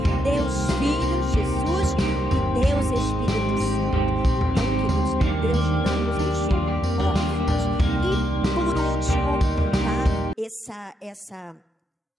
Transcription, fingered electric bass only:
\new Staff \with { instrumentName = "Fingered electric bass" } { \clef bass \time 4/4 \key c \minor \tempo 4 = 93 c,8 c,8 c,8 c,8 c,8 d,8 c,8 g,,8 | aes,,8 aes,,8 aes,,8 aes,,8 aes,,8 bes,,8 aes,,8 d,8 | ees,8 ees,8 ees,8 ees,8 ees,8 f,8 ees,8 bes,,8 | c,8 c,8 c,8 c,8 c,8 d,8 c,8 bes,,8 | }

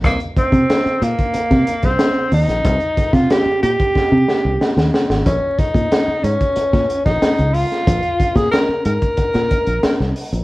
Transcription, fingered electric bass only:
\new Staff \with { instrumentName = "Fingered electric bass" } { \clef bass \time 4/4 \key c \phrygian \tempo 4 = 92 c,16 r8 c16 r8 bes,16 r8 c16 r16 c,16 r8 ees,16 bes,,16 | c,16 r8 c16 r8 bes,16 r8 c16 r16 c,16 r16 ees,16 r16 aes,,16 | bes,,16 r8 bes,16 r8 aes,16 r8 bes,16 r16 bes,,16 r16 des,8 r16 | bes,,16 r8 bes,16 r8 aes,16 r8 bes,16 r16 bes,,16 r16 c,16 r16 bes,,16 | }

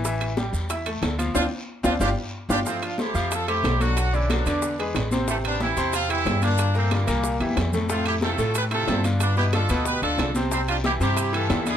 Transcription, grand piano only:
\new Staff \with { instrumentName = "Grand piano" } { \time 4/4 \key f \lydian \tempo 4 = 183 <e e'>4 <g g'>4 <e' e''>8 <a a'>4 <f f'>8 | <c' d' f'>8 r4 <c' d' f'>8 <d' f' g'>8 r4 <d' f' g'>8 | <f f' f''>4 <a a' c''>8 <f f' f''>4 <a a' c''>8 <a a' c''>8 <fis fis' a'>8~ | <fis fis' a'>8 <d d' d''>8 <fis fis' a'>8 <d d' d''>4 <gis gis' b'>4 <c c' c''>8 |
<c c' c''>4 <e e' g'>8 <c c' c''>4 <e e' g'>8 <e e' g'>8 <d d' f'>8~ | <d d' f'>8 <bes, bes bes'>8 <d d' f'>8 <bes, bes bes'>4 <e e' g'>4 <a, a a'>8 | <a, a a'>4 <c c' e'>8 <a, a a'>4 <c c' e'>8 <c c' e'>8 <d d' f'>8~ | <d d' f'>8 <b, b b'>8 <d d' f'>8 <b, b b'>4 <d d' f'>4 <c c' c''>8 |
<c c' c''>4 <e e' g'>8 <c c' c''>4 <e e' g'>8 <e e' g'>8 <d d' e'>8 | }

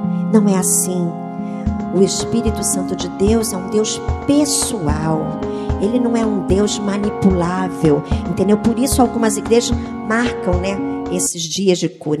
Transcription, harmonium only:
<<
  \new Staff \with { instrumentName = "Harmonium" } { \time 6/8 \key des \major \tempo 4. = 74 <aes f'>2. | <aes f'>2. | <bes ges'>2. | <aes ees'>2. |
<bes ges'>2. | <aes f'>2. | <bes ges'>2. | }
  \new Staff \with { instrumentName = "Harmonium" } { \clef bass \time 6/8 \key des \major c2. | des2.~ | des2. | c2. |
des2.~ | des2.~ | des2. | }
>>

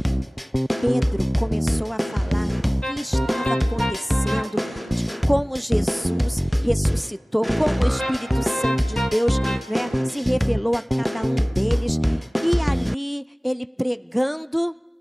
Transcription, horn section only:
\new Staff \with { instrumentName = "Horn section" } { \time 4/4 \key f \mixolydian \tempo 4 = 93 r1 | r16 <c' c''>16 r16 <bes bes'>16 <c' c''>16 <c' c''>16 r16 <bes bes'>16 r16 <c' c''>16 <c' c''>16 r4 r16 | r1 | r16 <c' c''>16 r16 <bes bes'>16 <c' c''>16 <c' c''>16 r16 <bes bes'>16 r16 <c' c''>16 <c' c''>16 r4 r16 |
r1 | }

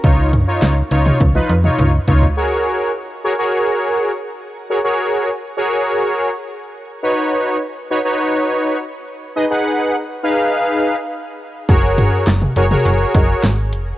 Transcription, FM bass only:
\new Staff \with { instrumentName = "FM bass" } { \clef bass \time 4/4 \key fis \major \tempo 4 = 103 cis,4 cis,8 cis,8 cis,8 eis,8 cis,8 cis,8 | r1 | r1 | r1 |
r1 | fis,,4 fis,,8 fis,,8 fis,,8 fis,,8 gis,,8 eis,,8 | }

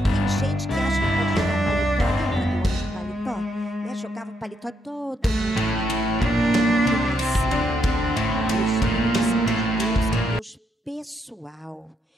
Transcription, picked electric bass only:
\new Staff \with { instrumentName = "Picked electric bass" } { \clef bass \time 4/4 \key a \minor \tempo 4 = 92 g,,8 g,,8 c,8 g,,8 f,8 c,8 g,,8 f,,8 | r1 | r8 a,,4 bes,,4 c,4 d,8~ | d,8 a,,4 bes,,4 a,,4 bes,,8 | }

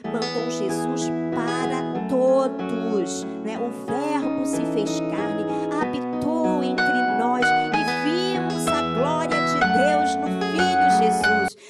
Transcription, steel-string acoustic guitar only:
\new Staff \with { instrumentName = "Steel-string acoustic guitar" } { \time 6/8 \key e \major \tempo 4. = 63 << { a16 b16 e'8 gis'8 e'8 fis'16 gis'16 b8 | a8 cis'8 fis'2 | cis'8 dis'8 a'8 dis'8 gis'8 cis'8 | b8 dis'8 fis'2 |
a16 b8. fis'16 gis'16 e'8 b8 e'8 | a4 fis'16 gis'16 cis'8 a8 cis'8 | } \\ { e,4 e4 b,4 | fis,4 fis4 a,8 b,8 | cis4 e4 gis,4 | b,4 fis8 b,8 cis8 dis8 |
e,4 e4 b,4 | fis,4 fis4 cis4 | } >> }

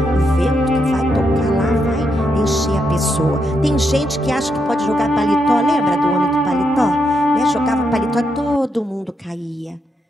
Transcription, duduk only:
\new Staff \with { instrumentName = "Duduk" } { \time 4/4 \key c \dorian \tempo 4 = 56 c'4 bes4 a4. r8 | d'2 c'16 d'8. c'16 bes8 r16 | }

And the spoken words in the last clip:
O vento que vai tocar lá vai encher a pessoa. Tem gente que acha que pode jogar paletó, lembra do homem do paletó? Né? Jogava paletó e todo mundo caía.